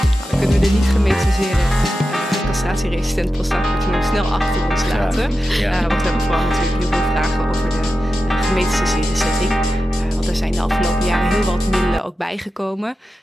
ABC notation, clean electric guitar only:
X:1
M:4/4
L:1/16
Q:"Swing 16ths" 1/4=100
K:Fm
V:1 name="Clean electric guitar"
z6 z [A,CEG]3 [A,CEG] [A,CEA]3 [A,CEG]2- | [A,CEG]2 z4 z [A,CEG] [A,CEA]2 [A,CEA] z2 [A,CEG]2 [A,CEG] | z6 z [A,CEG]3 [A,CEG] [A,CEG] z2 [A,CEG]2- | [A,CEG]6- [A,CEG] [A,CEG] [A,CEA]2 [A,CEA] z2 [A,CEG]2 [A,CEG] |
z6 z [A,CEG]3 [A,CEG] [A,CEG] z2 [A,CEG]2 |]